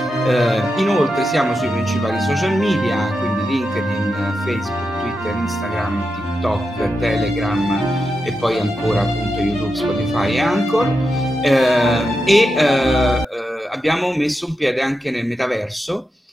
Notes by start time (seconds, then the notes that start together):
Already playing: C5
0.08 C3 D#4 F4 D#5 C6
0.34 D#4 F4 C6
0.47 F5
0.58 D3 D4 F4 D5 A#5
0.83 D4 F4 A#5
1.09 D3 D4 F4 F5 A#5
1.34 D4 F4 A#5
1.58 G2 A#3 D#4 D#5 A#5
1.85 A#3 D#4 A#5
2.09 G2 A#3 D#4 G5 A#5
2.35 A#3 D#4 A#5
2.47 A5
2.59 G2 C4 D#4 C5 A#5
2.85 C4 D#4 A#5
3.10 G2 C4 D#4 D5 A#5
3.35 C4 D#4 A#5
3.60 G2 C4 D#4 C5 A#5
3.85 C4 D#4 A#5
4.11 G2 C4 D#4 A#4 A#5
4.38 C4 D#4 A#5
4.64 F2 D4 F4 G4 A#5
4.90 D4 F4 A#5
5.17 F2 A#3 F4 A#5
5.44 F4 A#5
5.68 F2 D4 F4 A5
5.95 F4 A5
6.21 F2 C4 F4 A5
6.48 F4 A5
6.73 A#1 A#2 F3 D4 F4
6.99 F5
7.51 A5
7.76 C2 C3 D#4 F4 G5
8.53 F5
8.77 A#1 A#2 D4 F4 F5
9.53 D#5
9.79 F1 F2 D4 F4 D5
10.55 F5
10.80 C2 C3 D#3 C4 D#4
11.05 G5
11.56 A#5
11.82 D2 D3 F3 B3 F4 A5
12.57 G5
12.81 C2 C3 D#3 C4 D#4 G5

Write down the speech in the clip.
Uh, inoltre siamo sui principali social media, quindi LinkedIn, Facebook, Twitter, Instagram, TikTok, Telegram e poi ancora appunto YouTube, Spotify e Anchor. Uh, e uh, abbiamo messo un piede anche nel metaverso